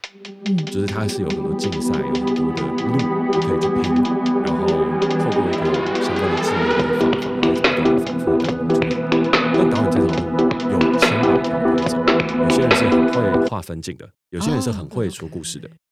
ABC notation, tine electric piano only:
X:1
M:4/4
L:1/16
Q:"Swing 16ths" 1/4=142
K:Em
V:1 name="Tine electric piano"
z16 | z16 | z16 | z16 |
z2 [B,EG]2 z2 [B,EG]2 z2 [B,EG] z3 [B,EG]2 | z2 [B,EG]2 z2 [B,EG]2 z2 [B,EG] z3 [B,EG]2 | z2 [B,EG]2 z2 [B,EG]2 z2 [B,EG] z3 [B,EG]2 | z2 [B,EG]2 z2 [B,EG]2 z2 [B,EG] z3 [B,EG]2 |]